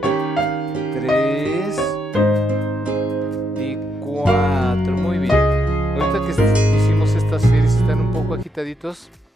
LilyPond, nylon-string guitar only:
\new Staff \with { instrumentName = "Nylon-string guitar" } { \time 6/8 \key aes \mixolydian \tempo 4. = 57 << { <bes des' g'>8 des'8 <des' g'>4 g'4 | r8 c'8 <c' ees' aes'>4 ees'4 | ges'4 des'8 f'4 des'8 | f'16 aes'8. ees'8 aes'4 des'8 | } \\ { ees2. | aes,2. | ges,8 ges4 des8 f4 | aes,8 ees4 bes,8 ges4 | } >> }